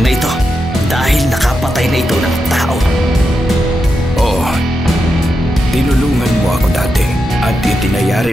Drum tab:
HH |xxxxxxxx|xxxxxxxx|xxxxxxxx|
SD |--o---o-|--o---o-|--o---o-|
BD |oo-oo---|oo-oo---|oo-oo---|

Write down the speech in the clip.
na ito dahil nakapatay na ito ng tao. Oo, tinulungan mo ako dati at itinayari